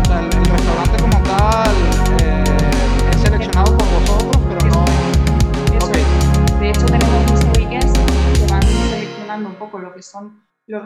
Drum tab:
CC |----------------|----------------|----------------|----------------|
HH |x-xxx-xxx-xxx-ox|x-xxx-xxx-xxx-ox|x-xxx-xxx-xxx-ox|x-xxx-xxx-xxx-ox|
SD |----o----o--o---|----o-------o---|----o----o--o---|----o------oo---|
T2 |---o---o--------|---o---o--------|---o---o--------|---o---o--------|
BD |o-----o-o-o-----|o-------o-------|o-----o-o-o-----|o-------o-----o-|

CC |x---------------|
HH |----------------|
SD |----------------|
T2 |----------------|
BD |o---------------|